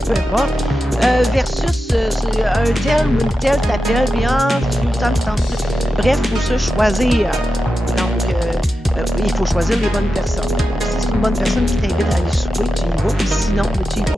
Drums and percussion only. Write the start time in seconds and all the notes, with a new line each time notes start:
0.05 shaker
0.16 kick, closed hi-hat
0.37 closed hi-hat, shaker
0.48 closed hi-hat
0.59 closed hi-hat
0.81 closed hi-hat
0.92 shaker
1.03 snare, clap, closed hi-hat
1.24 closed hi-hat, shaker
1.35 kick
1.46 closed hi-hat
1.57 closed hi-hat
1.68 kick, closed hi-hat, shaker
1.73 closed hi-hat
1.89 kick, closed hi-hat
2.11 closed hi-hat, shaker
2.22 closed hi-hat
2.33 closed hi-hat
2.55 closed hi-hat
2.66 shaker
2.76 snare, clap, closed hi-hat
2.98 closed hi-hat
3.20 closed hi-hat
3.31 kick, closed hi-hat
3.42 closed hi-hat
3.47 closed hi-hat
3.52 shaker
3.63 kick, closed hi-hat
3.85 closed hi-hat, shaker
3.96 closed hi-hat
4.07 closed hi-hat
4.29 closed hi-hat
4.40 shaker
4.50 snare, clap, closed hi-hat
4.72 closed hi-hat, shaker
4.83 kick
4.94 closed hi-hat
5.05 closed hi-hat
5.16 kick, closed hi-hat, shaker
5.21 closed hi-hat
5.37 kick, closed hi-hat, crash
5.59 closed hi-hat, shaker
5.70 closed hi-hat
5.81 closed hi-hat
6.03 closed hi-hat
6.14 shaker
6.24 snare, clap, closed hi-hat
6.46 closed hi-hat
6.68 closed hi-hat
6.79 kick, closed hi-hat
6.90 closed hi-hat
6.95 closed hi-hat
7.01 shaker
7.11 kick, closed hi-hat
7.33 closed hi-hat, shaker
7.44 closed hi-hat
7.55 closed hi-hat
7.77 closed hi-hat
7.87 shaker
7.98 snare, clap, closed hi-hat
8.20 closed hi-hat, shaker
8.31 kick
8.42 closed hi-hat
8.53 closed hi-hat
8.63 kick, closed hi-hat, shaker
8.69 closed hi-hat
8.85 kick, closed hi-hat
9.07 closed hi-hat, shaker
9.18 closed hi-hat
9.29 closed hi-hat
9.50 closed hi-hat
9.61 shaker
9.72 snare, clap, closed hi-hat
9.94 closed hi-hat
10.16 closed hi-hat
10.27 kick, closed hi-hat
10.37 closed hi-hat
10.43 closed hi-hat
10.48 shaker
10.59 kick, closed hi-hat
10.81 closed hi-hat, shaker
10.92 closed hi-hat
11.03 closed hi-hat
11.24 closed hi-hat
11.35 shaker
11.46 snare, clap, closed hi-hat
11.68 closed hi-hat, shaker
11.79 kick
11.90 closed hi-hat
12.00 closed hi-hat
12.11 kick, closed hi-hat, shaker
12.17 closed hi-hat
12.33 kick, closed hi-hat
12.55 closed hi-hat, shaker
12.66 closed hi-hat
12.76 closed hi-hat
12.98 closed hi-hat
13.09 shaker
13.20 snare, clap, closed hi-hat
13.42 closed hi-hat
13.63 closed hi-hat
13.74 kick, closed hi-hat
13.85 closed hi-hat
13.91 closed hi-hat
13.96 shaker
14.07 kick, closed hi-hat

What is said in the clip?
peu importe, euh, versus euh, un tel ou une telle t'appelle, puis ah, ça me tente. Bref, faut se choisir. Donc, euh, euh, il faut choisir les bonnes personnes. Donc, si c'est une bonne personne qui t'invite à aller souper, tu y vas, puis sinon, ben, tu y vas